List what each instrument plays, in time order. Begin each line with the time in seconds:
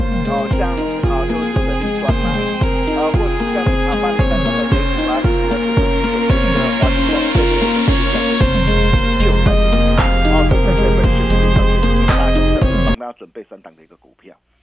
Already playing: string section F3 A#3 F4 C5
0.00 analog synth bass F1, upright piano A#3, violin C5, riser
0.11 string section G5, closed hi-hat, mid tom
0.25 upright piano G#3, closed hi-hat
0.38 string section C4, closed hi-hat
0.45 string section G#4
0.51 upright piano C4, violin A#4, kick, closed hi-hat
0.64 closed hi-hat
0.77 analog synth bass F1, upright piano D#4, closed hi-hat
0.91 closed hi-hat
1.03 upright piano F4, violin G#4, kick, closed hi-hat
1.16 closed hi-hat
1.29 upright piano A#3, closed hi-hat
1.42 closed hi-hat
1.56 upright piano C4, kick, closed hi-hat
1.69 closed hi-hat
1.82 upright piano G#3, closed hi-hat
1.95 closed hi-hat
2.08 upright piano A#3, violin C5, kick, closed hi-hat
2.21 closed hi-hat, mid tom
2.34 upright piano G#3, closed hi-hat
2.48 closed hi-hat
2.61 upright piano C4, violin A#4, kick, closed hi-hat
2.74 closed hi-hat
2.87 analog synth bass F1, upright piano D#4, closed hi-hat
3.01 closed hi-hat
3.13 upright piano F4, violin G#4, kick, closed hi-hat
3.27 closed hi-hat
3.40 upright piano A#3, closed hi-hat
3.53 closed hi-hat
3.66 upright piano C4, kick, closed hi-hat
3.79 closed hi-hat
3.92 upright piano G#3, closed hi-hat
4.06 closed hi-hat
4.19 analog synth bass F1, string section A#3, upright piano C4, violin C#5, kick, closed hi-hat
4.32 closed hi-hat, mid tom
4.45 upright piano A#3, closed hi-hat
4.53 string section F4
4.60 closed hi-hat
4.64 string section A#4
4.72 upright piano C#4, violin C5, kick, closed hi-hat
4.86 closed hi-hat
4.98 analog synth bass F1, upright piano D#4, closed hi-hat
5.12 closed hi-hat
5.24 upright piano F4, violin A#4, kick, closed hi-hat
5.38 closed hi-hat
5.51 upright piano A#3, string section C#4, closed hi-hat
5.65 closed hi-hat
5.77 upright piano C#4, kick, closed hi-hat
5.91 closed hi-hat
6.04 upright piano A#3, closed hi-hat
6.18 closed hi-hat
6.30 upright piano C4, violin C#5, kick, closed hi-hat
6.44 closed hi-hat, mid tom
6.56 upright piano A#3, closed hi-hat
6.71 closed hi-hat
6.82 upright piano C#4, violin C5, kick, closed hi-hat
6.97 closed hi-hat
7.08 analog synth bass F1, upright piano D#4, closed hi-hat
7.23 closed hi-hat
7.35 upright piano F4, violin A#4, kick, closed hi-hat
7.49 closed hi-hat
7.62 upright piano A#3, closed hi-hat
7.76 closed hi-hat
7.88 upright piano C#4, violin C#5, kick, closed hi-hat
8.02 closed hi-hat
8.14 upright piano A#3, closed hi-hat
8.29 closed hi-hat
8.41 analog synth bass F1, string section F3, upright piano C4, violin C5, kick, closed hi-hat
8.55 closed hi-hat, mid tom
8.67 upright piano G#3, closed hi-hat
8.81 string section C4, closed hi-hat
8.90 upright piano A#3, string section G4, kick
8.94 closed hi-hat
9.08 closed hi-hat
9.19 analog synth bass F1, upright piano G#3, closed hi-hat
9.33 closed hi-hat
9.46 upright piano G#3, violin D#5, kick, closed hi-hat
9.59 closed hi-hat
9.72 upright piano A#3, string section G#4, closed hi-hat
9.86 closed hi-hat
9.99 upright piano C4, violin F5, kick, clap, closed hi-hat
10.12 closed hi-hat
10.25 upright piano D#4, closed hi-hat
10.38 closed hi-hat
10.51 upright piano C4, violin A#4, kick, closed hi-hat
10.64 closed hi-hat, mid tom
10.77 upright piano G#3, closed hi-hat
10.91 closed hi-hat
11.04 upright piano A#3, violin C5, kick, closed hi-hat
11.17 closed hi-hat
11.30 analog synth bass F1, upright piano G#3, closed hi-hat
11.44 closed hi-hat
11.56 upright piano G#3, kick, closed hi-hat
11.70 closed hi-hat
11.83 upright piano A#3, closed hi-hat
11.96 closed hi-hat
12.09 upright piano C4, violin D#5, kick, clap, closed hi-hat
12.22 closed hi-hat
12.35 upright piano D#4, closed hi-hat
12.48 closed hi-hat
12.61 analog synth bass F1, string section A#3, upright piano C4, violin C#5, kick, closed hi-hat
12.69 string section F4
12.75 closed hi-hat, mid tom
12.87 upright piano A#3, string section A#4, closed hi-hat